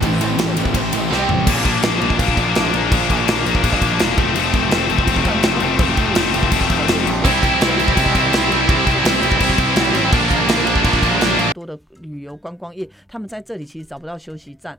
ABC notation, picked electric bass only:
X:1
M:4/4
L:1/8
Q:1/4=167
K:Bblyd
V:1 name="Picked electric bass" clef=bass
A,,, A,,, A,,, A,,, A,,, A,,, C,, A,,, | B,,, B,,, B,,, B,,, B,,, B,,, B,,, B,,, | B,,, B,,, B,,, B,,, B,,, B,,, E,,, F,,, | F,,, F,,, F,,, F,,, F,,, F,,, F,,, F,,, |
F,,, F,,, F,,, F,,, F,,, F,,, F,,, B,,, | C,, C,, C,, C,, C,, C,, C,, C,, | C,, C,, C,, C,, C,, C,, C,, A,,, | B,,, B,,, B,,, B,,, B,,, B,,, B,,, B,,, |]